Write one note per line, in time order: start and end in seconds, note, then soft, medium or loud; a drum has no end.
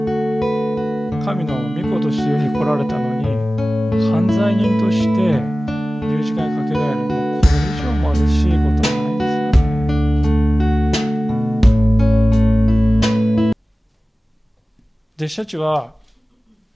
0.00 1.11 D3 medium
0.00 1.83 A3 soft
0.00 1.08 D4 soft
0.00 0.41 A4 medium
0.07 0.76 F#4 soft
0.42 1.08 B4 soft
0.77 1.08 F#4 soft
1.12 3.22 D3 medium
1.49 3.19 D4 soft
1.84 3.92 A3 soft
2.18 2.88 F#4 soft
2.55 3.20 B4 soft
2.89 3.19 F#4 soft
3.24 5.33 A2 medium
3.58 5.29 C#4 soft
3.92 6.02 A3 soft
4.29 4.98 E4 soft
4.64 5.29 B4 medium
5.00 5.34 E4 soft
5.33 7.42 D3 medium
5.68 7.39 D4 soft
6.02 7.38 A3 soft
6.39 7.08 F#4 soft
6.75 7.40 B4 soft
7.10 7.40 F#4 soft
7.43 8.79 D2 medium
7.43 9.53 D3 medium
7.43 kick medium
7.43 crash medium
7.79 9.50 D4 soft
8.13 10.24 A3 soft
8.13 closed hi-hat soft
8.51 9.19 F#4 soft
8.83 9.50 B4 medium
8.83 snare medium
8.83 closed hi-hat soft
9.20 9.50 F#4 medium
9.53 10.89 D2 medium
9.53 11.64 D3 medium
9.53 kick medium
9.53 closed hi-hat soft
9.89 11.59 D4 soft
10.23 12.31 A3 medium
10.23 closed hi-hat soft
10.60 11.60 F#4 soft
10.93 snare medium
10.93 closed hi-hat soft
11.29 11.63 B2 medium
11.63 12.99 A1 medium
11.63 13.53 A2 medium
11.63 kick medium
11.63 closed hi-hat soft
11.99 13.53 C#4 soft
12.32 13.53 A3 medium
12.32 closed hi-hat soft
12.68 13.36 E4 medium
13.02 13.53 B4 medium
13.02 snare medium
13.02 closed hi-hat soft
13.38 13.53 E4 soft